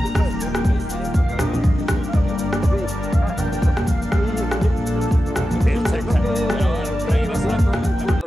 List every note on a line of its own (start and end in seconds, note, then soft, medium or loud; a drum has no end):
0.00 0.13 G3 medium
0.00 0.13 A#3 medium
0.00 0.11 D4 medium
0.00 0.13 D4 medium
0.00 0.13 G4 medium
0.00 0.13 A#4 loud
0.00 0.13 A#4 medium
0.00 0.13 A5 medium
0.00 0.42 A#5 loud
0.05 shaker soft
0.15 1.08 D#1 loud
0.15 2.11 D#3 medium
0.15 0.23 G3 loud
0.15 0.87 A#3 loud
0.15 2.11 A#3 medium
0.15 0.87 D#4 loud
0.15 2.11 F4 medium
0.15 2.11 G4 medium
0.15 0.87 G4 medium
0.15 0.87 A#4 loud
0.15 kick loud
0.15 cross-stick medium
0.15 high conga loud
0.15 shaker medium
0.30 shaker soft
0.40 0.91 G5 loud
0.40 shaker medium
0.54 0.64 A#3 medium
0.54 cross-stick medium
0.54 shaker soft
0.65 0.78 G4 medium
0.65 kick loud
0.65 high conga loud
0.65 shaker medium
0.80 shaker soft
0.89 1.37 A#3 medium
0.89 1.37 D#4 medium
0.89 1.37 G4 medium
0.89 1.37 A#4 medium
0.89 1.14 F5 medium
0.89 shaker medium
1.04 shaker soft
1.14 1.37 F5 loud
1.14 kick loud
1.14 shaker medium
1.29 1.38 D#1 loud
1.29 shaker soft
1.39 1.82 A#1 medium
1.39 1.54 A#3 medium
1.39 1.53 D4 loud
1.39 1.54 D#4 medium
1.39 1.54 G4 medium
1.39 1.54 A#4 medium
1.39 1.85 D#5 medium
1.39 cross-stick medium
1.39 low conga medium
1.39 shaker loud
1.54 1.63 C4 medium
1.54 high conga loud
1.54 shaker soft
1.64 1.77 G3 loud
1.64 kick loud
1.64 high conga medium
1.64 shaker medium
1.79 1.88 D4 medium
1.79 shaker soft
1.88 2.05 D#2 loud
1.88 2.02 G3 medium
1.88 2.11 A#3 loud
1.88 2.11 D#4 medium
1.88 2.11 G4 loud
1.88 2.11 A#4 loud
1.88 kick medium
1.88 cross-stick loud
1.88 high conga loud
1.88 shaker loud
2.03 shaker soft
2.08 2.15 F5 medium
2.13 3.06 G1 loud
2.13 4.10 G3 medium
2.13 2.21 G3 loud
2.13 2.85 A#3 loud
2.13 8.04 D4 medium
2.13 2.85 D4 medium
2.13 2.85 G4 medium
2.13 4.10 A#4 medium
2.13 2.85 A#4 loud
2.13 3.14 D5 loud
2.13 4.10 A5 medium
2.13 kick loud
2.13 high conga medium
2.13 shaker soft
2.28 shaker soft
2.39 shaker medium
2.53 2.62 A#3 medium
2.53 cross-stick medium
2.53 shaker soft
2.62 2.76 G4 medium
2.62 kick loud
2.62 high conga loud
2.62 shaker medium
2.78 shaker soft
2.88 3.35 A#3 medium
2.88 3.35 D4 medium
2.88 3.35 G4 medium
2.88 3.35 A#4 medium
2.88 shaker medium
3.03 shaker soft
3.12 3.39 F5 loud
3.12 kick loud
3.12 shaker medium
3.27 high conga loud
3.27 shaker soft
3.37 3.81 G1 loud
3.37 3.48 A#3 medium
3.37 3.49 D4 medium
3.37 3.49 G4 medium
3.37 3.49 A#4 loud
3.37 3.88 G5 loud
3.37 high conga medium
3.37 low conga medium
3.37 shaker medium
3.52 4.09 A#3 medium
3.52 3.61 A#3 medium
3.52 4.09 D4 medium
3.52 4.09 G4 medium
3.52 4.09 A#4 loud
3.52 shaker soft
3.62 3.75 G4 medium
3.62 kick loud
3.62 shaker medium
3.77 3.82 A#3 loud
3.77 cross-stick medium
3.77 low conga loud
3.77 shaker soft
3.86 4.04 F1 medium
3.86 4.01 F3 medium
3.86 4.86 F5 loud
3.86 kick medium
3.86 high conga loud
3.86 shaker medium
4.02 shaker soft
4.12 5.05 A#1 loud
4.12 4.20 G3 loud
4.12 4.84 A#3 loud
4.12 6.08 A#3 medium
4.12 4.84 D4 medium
4.12 4.84 F4 medium
4.12 4.84 A4 loud
4.12 6.08 A4 medium
4.12 kick loud
4.12 cross-stick medium
4.12 high conga medium
4.12 shaker soft
4.27 shaker soft
4.37 shaker medium
4.51 4.60 A#3 medium
4.51 cross-stick medium
4.51 shaker soft
4.61 4.75 G4 medium
4.61 kick loud
4.61 high conga loud
4.61 shaker medium
4.77 shaker soft
4.86 5.34 A#3 medium
4.86 5.34 D4 medium
4.86 5.34 F4 medium
4.86 5.34 A4 medium
4.86 shaker medium
5.01 shaker soft
5.11 kick loud
5.11 shaker medium
5.26 5.91 A#1 loud
5.26 shaker soft
5.36 5.47 A#3 medium
5.36 5.47 D4 medium
5.36 5.47 F4 medium
5.36 5.47 A4 loud
5.36 cross-stick medium
5.36 low conga medium
5.36 shaker medium
5.50 6.08 A#3 medium
5.50 5.60 A#3 medium
5.50 6.08 D4 medium
5.50 6.08 F4 medium
5.50 6.08 A4 loud
5.50 high conga medium
5.50 shaker soft
5.61 5.74 G4 medium
5.61 kick loud
5.61 high conga medium
5.61 shaker medium
5.75 5.81 A#3 loud
5.75 shaker soft
5.85 5.99 F3 medium
5.85 kick medium
5.85 cross-stick medium
5.85 high conga loud
5.85 shaker medium
6.00 6.06 F1 loud
6.00 shaker soft
6.10 7.03 G1 loud
6.10 6.18 G3 loud
6.10 8.07 G3 medium
6.10 6.82 A#3 loud
6.10 6.82 D4 medium
6.10 6.82 G4 medium
6.10 6.82 A#4 loud
6.10 8.07 A#4 medium
6.10 7.11 D5 loud
6.10 8.07 A5 medium
6.10 kick loud
6.10 high conga medium
6.10 shaker soft
6.25 shaker soft
6.36 shaker medium
6.49 6.59 A#3 medium
6.49 cross-stick medium
6.49 shaker soft
6.60 6.73 G4 medium
6.60 kick loud
6.60 high conga loud
6.60 shaker medium
6.75 shaker soft
6.85 7.32 A#3 medium
6.85 7.32 D4 medium
6.85 7.32 G4 medium
6.85 7.32 A#4 medium
6.85 shaker medium
7.00 shaker soft
7.09 7.85 F5 loud
7.09 kick loud
7.09 shaker medium
7.24 high conga medium
7.24 shaker soft
7.34 7.77 G1 loud
7.34 7.45 A#3 medium
7.34 7.45 D4 medium
7.34 7.45 G4 medium
7.34 7.45 A#4 loud
7.34 high conga medium
7.34 low conga medium
7.34 shaker medium
7.48 8.06 A#3 medium
7.48 7.58 A#3 medium
7.48 8.06 D4 medium
7.48 8.06 G4 medium
7.48 8.06 A#4 loud
7.48 shaker soft
7.59 7.72 G4 medium
7.59 kick loud
7.59 shaker soft
7.73 7.79 A#3 loud
7.73 cross-stick medium
7.73 low conga loud
7.73 shaker soft
7.83 8.01 F1 medium
7.83 7.98 F3 medium
7.83 8.21 G5 loud
7.83 kick medium
7.83 high conga loud
7.83 shaker medium
7.99 shaker soft
8.08 8.21 D#1 loud
8.08 8.21 D#3 medium
8.08 8.16 G3 loud
8.08 8.21 A#3 loud
8.08 8.21 A#3 medium
8.08 8.21 D#4 medium
8.08 8.21 F4 medium
8.08 8.21 G4 medium
8.08 8.21 A#4 loud
8.08 kick loud
8.08 cross-stick medium
8.08 high conga medium
8.08 shaker soft